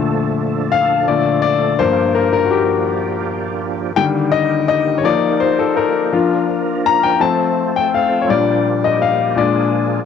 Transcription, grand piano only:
Already playing: A#2 D3 A3
0.72 F5
1.08 A#2 D3 A3 D5
1.42 D5
1.79 G2 F3 A#3 C5
2.15 A#4
2.33 A#4
2.45 F#4
2.51 G4
3.96 D3 D#3 G3 G5
4.31 D#5
4.68 D#5
4.98 C#5
5.04 F3 A#3 D#4 D5
5.40 C5
5.59 A4
5.77 A#4
6.12 F3 D4 F4
6.86 A#5
7.03 G5
7.20 F3 A3 C4 A5
7.76 G5
7.94 F5
8.22 C#5
8.29 A#2 G3 D4 D5
8.84 D#5
9.02 F5
9.36 A#2 G#3 D4 D5

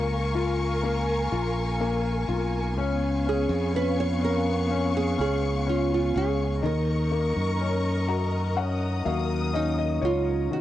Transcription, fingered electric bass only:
Already playing: C#2
1.32 A#1
2.29 B1
2.77 C#2
3.49 F2
5.19 C#2
6.16 C#2
6.64 D#2
7.36 F#2
9.06 D#2
10.03 C#2

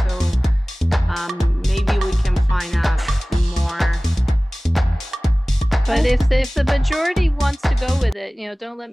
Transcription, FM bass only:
0.20 E2
0.33 B1
0.81 E2
1.64 F#1
2.12 A1
2.25 E1
2.49 F#1
2.73 C#2
3.08 F#1
3.32 C#2
3.56 C#2
4.04 E2
4.17 B1
4.65 E2
5.48 F#1
5.96 A1
6.09 E1
6.33 F#1
6.57 C#2
6.81 F#1
7.16 C#2
7.40 C#2
7.88 E2
8.01 B1

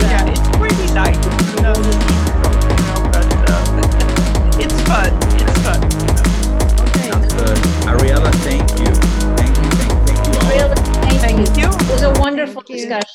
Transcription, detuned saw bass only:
Already playing: G#1
0.53 G#1
1.75 G#1
2.09 D#2
2.44 G#1
3.31 G#1
4.18 G#1
4.70 F#1
5.22 G#1
6.08 G#1
7.30 G#1
7.64 D#2
7.99 G#1
8.86 G#1
9.73 G#1
10.07 G#1
10.59 D#1
10.77 G#1
11.63 G#1

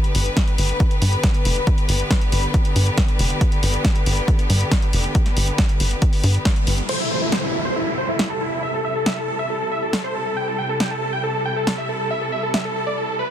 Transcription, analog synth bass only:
0.15 G1
0.58 G1
1.02 G2
1.45 F1
1.89 G1
2.32 G1
2.76 G2
3.19 F1
3.63 G1
4.06 G1
4.50 G2
4.93 F1
5.37 G1
5.80 G1
6.24 G2
6.67 G1

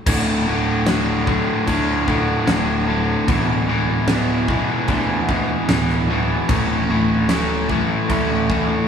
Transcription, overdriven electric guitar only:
0.07 D2 A2 D3
0.47 D2 A2 D3
0.86 D2 A2 D3
1.27 D2 A2 D3
1.67 D2 A2 D3
2.07 D2 A2 D3
2.46 D2 A2 D3
2.86 D2 A2 D3
3.27 E2 B2 E3
3.68 E2 B2 E3
4.08 E2 B2 E3
4.49 E2 B2 E3
4.88 E2 B2 E3
5.29 E2 B2 E3
5.69 E2 B2 E3
6.09 E2 B2 E3
6.48 A2 E3 A3
6.89 A2 E3 A3
7.29 A2 E3 A3
7.69 A2 E3 A3
8.10 A2 E3 A3
8.50 A2 E3 A3

